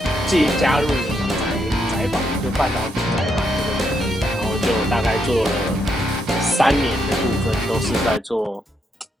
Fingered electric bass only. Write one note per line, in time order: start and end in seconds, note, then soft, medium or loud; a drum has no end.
0.05 0.44 C1 medium
0.46 0.55 F1 loud
0.56 0.66 C1 medium
0.66 0.86 C1 medium
0.89 0.99 D#1 medium
1.09 1.19 C1 medium
1.19 1.29 C1 medium
1.30 1.49 C1 loud
1.50 1.70 C1 medium
1.72 1.91 A#1 medium
1.92 2.12 C1 medium
2.12 2.32 F1 medium
2.33 2.43 C1 medium
2.43 2.54 C1 medium
2.55 2.84 C1 medium
2.85 muted fingered electric bass stroke soft
2.96 3.16 A#1 medium
3.17 muted fingered electric bass stroke soft
3.27 muted fingered electric bass stroke soft
3.38 3.77 C1 medium
3.79 3.89 F1 medium
3.90 3.99 C1 medium
4.00 4.19 C1 medium
4.21 4.30 D#1 loud
4.30 muted fingered electric bass stroke soft
4.41 4.51 C1 medium
4.52 4.62 C1 medium
4.63 4.82 C1 medium
4.83 5.03 C1 medium
5.04 5.24 A#1 medium
5.26 5.45 C1 medium
5.46 5.65 F1 medium
5.67 5.76 C1 medium
5.77 5.86 C1 medium
5.87 6.16 C1 loud
6.28 6.48 A#1 medium
6.50 muted fingered electric bass stroke soft
6.60 muted fingered electric bass stroke soft
6.70 7.09 C1 medium
7.11 7.21 F1 loud
7.22 7.31 C1 medium
7.31 7.51 C1 medium
7.53 7.63 D#1 medium
7.74 7.84 C1 medium
7.85 7.94 C1 medium
7.95 8.14 C1 medium